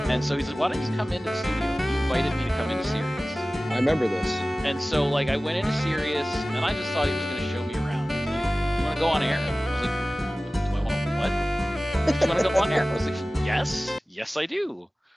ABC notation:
X:1
M:4/4
L:1/8
Q:1/4=171
K:Dmix
V:1 name="Steel-string acoustic guitar"
[D,A,CFA] [CFA] [A,CFA] [CFA] [D,A,CFA] [CFA] [A,CFA] [CFA] | [A,,E,G,^CEA] [G,CEA] [G,CEA] [G,CEA] [A,,E,G,CEA] [G,CEA] [G,CEA] [G,CEA] | [D,A,CFA] [CFA] [A,CFA] [CFA] [D,A,CFA] [CFA] [A,CFA] [CFA] | [D,A,CFA] [CFA] [A,CFA] [CFA] [D,A,CFA] [CA] [A,CFA] [CFA] |
[D,A,CFA] [CFA] [A,CFA] [CFA] [D,A,CFA] [CFA] [A,CFA] [CFA] | [D,A,CFA] [CFA] [A,CFA] [CFA] [D,A,CFA] [CFA] [A,CFA] [CFA] | [G,D=FB] [DB] [G,DFB] [DFB] [G,DFB] [DFB] [G,DFB] [DFB] | [G,D=FB] [DFB] [G,DFB] [DFB] [G,DFB] [DFB] [G,DFB] [DFB] |
[G,D=FB] [DFB] [G,DFB] [DFB] [G,DFB] [DFB] [G,DFB] [DFB] | [D,A,CFA] [CFA] [A,CFA] [CFA] [D,A,CFA] [CFA] [A,CFA] [CFA] |]
V:2 name="Tenor saxophone"
A, z6 A, | C =F G2 F C A, ^F, | A, C D =F2 A ^F2- | F4 z4 |
A, C D =F2 A D2- | D4 z2 D =F- | =F3 D A, D A, B,- | B,3 z3 D =F- |
=F3 D A, D A, A,- | A,3 z4 c |]
V:3 name="Upright bass" clef=bass
D,,2 F,,2 A,,2 G,,2 | A,,,2 ^C,,2 A,,,2 E,,2 | D,,2 F,,2 A,,2 G,,2 | F,,2 F,,2 D,,2 A,,2 |
D,,2 F,,2 A,,2 G,,2 | F,,2 F,,2 D,,2 F,,,2 | G,,,2 B,,,2 D,,2 C,,2 | B,,,2 B,,,2 G,,,2 D,,2 |
G,,,2 B,,,2 D,,2 C,,2 | D,,2 F,,2 D,,2 B,,,2 |]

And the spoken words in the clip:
And so he's like, why don't you come into the studio? Like he invited me to come into Sirius. I remember this. And so like I went into Sirius and I just thought he was going to show me around. And he's like, "Do you want to go on air?" I was like, "What? Do I want to what? Do you want to go on air?" I was like, "Yes, yes I do."